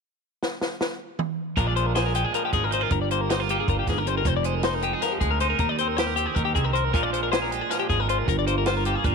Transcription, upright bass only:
1.57 A#1
2.53 G#1
2.91 G1
3.68 G1
3.87 G1
4.25 F1
5.21 D2
5.60 D#2
6.36 D#2
6.55 C2
6.94 A#1
7.90 G#1
8.28 G1
9.04 G1

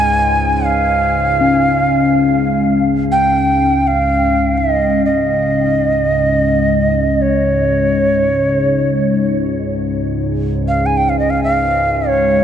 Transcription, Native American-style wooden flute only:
Already playing: G#5
0.66 F5
3.12 G5
3.87 F5
4.57 D#5
5.05 D#5
7.22 C#5
10.68 F5
10.86 G#5
10.97 G5
11.09 F5
11.19 D#5
11.30 F5
11.44 F5
12.08 C#5

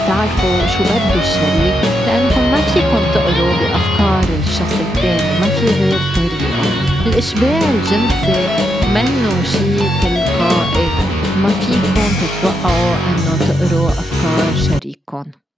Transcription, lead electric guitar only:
Already playing: E5
0.39 F#5
0.61 F#5
1.10 D#5
1.83 C#5
2.31 D#5
2.79 C#5
3.28 A#4
3.74 G#4
4.97 D#5
5.45 C#5
5.57 A#4
5.92 F#4
7.88 A5
8.12 F#5
8.23 E5
8.36 C#5
8.47 E5
8.60 C#5
8.83 F#5
9.81 A5
10.05 F#5
10.16 E5
10.28 C#5
10.40 E5
10.51 C#5
10.75 A#5

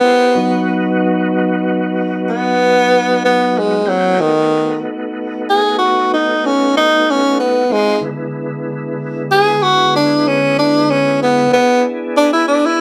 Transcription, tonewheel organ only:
0.02 E4 G4 A#4 C5
0.35 F#3 B3 D#4 F#4
3.85 A#3 C4 E4 G5
4.16 A3 B3 D#4 F#4
7.69 G#3 C4 D#4 F4
8.01 D3 G#3 B3 E4
11.49 B3 D4 E4 G#4

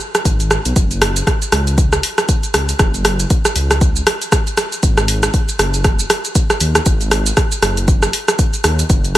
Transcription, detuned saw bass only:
0.25 G#1
0.66 B1
0.76 F#1
1.52 C#2
2.54 C#2
2.80 F#1
3.56 C#2
4.83 G#1
5.59 F#1
6.61 D#2
6.86 G#1
7.62 F#1
8.64 D#2
8.90 F#1

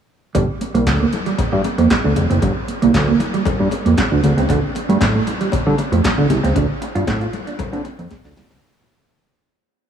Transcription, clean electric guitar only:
0.35 G3
0.61 muted clean electric guitar stroke
0.74 A#3
1.00 A#3
1.13 muted clean electric guitar stroke
1.26 G3
1.52 G3
1.65 muted clean electric guitar stroke
1.78 A#3
2.04 D4
2.16 muted clean electric guitar stroke
2.30 C4
2.42 G3
2.68 muted clean electric guitar stroke
2.82 A#3
3.08 A#3
3.20 muted clean electric guitar stroke
3.34 G3
3.59 G3
3.72 muted clean electric guitar stroke
3.85 A#3
4.11 D4
4.24 muted clean electric guitar stroke
4.37 C4
4.49 D4
4.76 muted clean electric guitar stroke
4.89 A3
5.15 A3
5.27 muted clean electric guitar stroke
5.41 G3
5.66 G3
5.79 muted clean electric guitar stroke
5.92 A3
6.18 D4
6.30 muted clean electric guitar stroke
6.43 C4
6.56 D4
6.82 muted clean electric guitar stroke
6.95 F4
7.21 F4
7.33 muted clean electric guitar stroke
7.47 D4
7.73 C4
7.85 muted clean electric guitar stroke
7.99 C4
8.24 D4
8.37 muted clean electric guitar stroke
8.51 C4

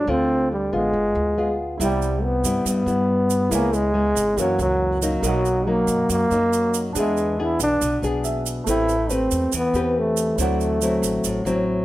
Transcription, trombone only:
Already playing: D4
0.10 C4
0.52 G3
0.74 G#3
1.82 G3
2.24 B3
2.68 B3
3.53 A#3
3.75 G#3
4.40 F#3
4.62 F#3
5.26 F#3
5.69 A#3
6.12 A#3
6.98 G#3
7.42 E4
7.63 D4
8.69 E4
9.12 C4
9.56 B3
9.98 A3
10.41 A3

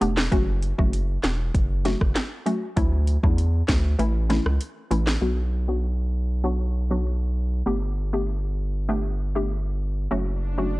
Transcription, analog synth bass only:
0.02 E1
0.32 F#1
0.79 F#1
1.24 E1
1.54 F#1
2.01 F#1
2.77 D2
3.23 E2
3.69 D2
3.99 A1
4.46 C#2
4.91 A1
5.21 B1
7.67 G1
10.12 F#1

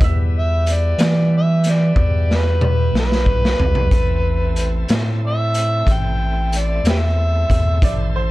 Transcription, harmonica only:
0.39 E5
0.74 D5
1.37 E5
1.70 D5
2.36 B4
2.99 B4
5.27 E5
5.93 G5
6.59 D5
6.89 G4 B4 E5

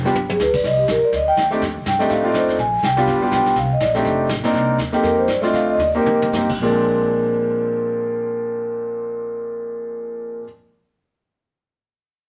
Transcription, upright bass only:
Already playing: F1
0.14 G1
0.39 D2
0.64 C2
0.88 A#1
1.02 muted upright bass stroke
1.13 D2
1.37 D#2
1.61 F2
1.69 D#2
1.78 C2
1.86 G2
2.10 A2
2.34 F2
2.58 A#1
2.83 C2
3.07 G1
3.31 B1
3.56 C2
3.80 A#1
4.04 F1
4.29 A1
4.38 F1
4.46 D#1
4.53 C2
4.78 D#2
5.03 F2
5.28 G2
5.53 D2
5.78 D#2
6.04 F2
6.32 G2
6.60 A#1

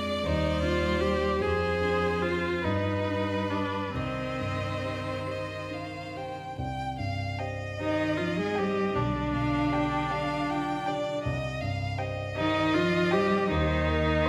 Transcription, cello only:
Already playing: G#3
0.27 G3
1.42 F3
2.64 G3
3.96 D#3
7.80 D#3
8.19 F3
8.39 G#3
8.59 G3
8.96 D3
12.36 D#3
12.75 F3
13.13 G3
13.52 D#3

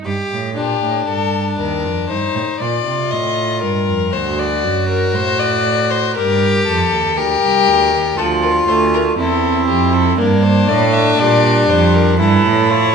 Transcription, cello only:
0.06 G2
0.31 A2
0.57 A#2
0.82 A2
1.08 G2
1.59 D#2
1.85 F2
2.10 G2
2.35 A2
2.61 A#2
2.86 C3
3.12 A2
3.62 G2
3.88 F2
4.13 D2
4.64 F#2
5.15 A2
6.16 G2
6.67 F2
6.92 D#2
7.17 D2
7.42 C2
7.67 D2
7.92 D#2
8.18 D2
8.68 D2
9.18 E2
9.69 F2
10.19 G2
10.69 A2
11.19 A#2
11.70 F2
12.20 G2
12.45 A2

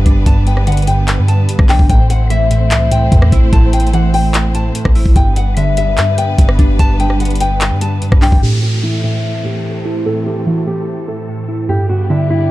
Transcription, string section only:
Already playing: G3 B3 D4 B4
1.90 A3 C4 E4 C5
5.16 G3 B3 D4 B4
8.42 E3 A3 C4 A4
11.69 D3 G3 B3 G4

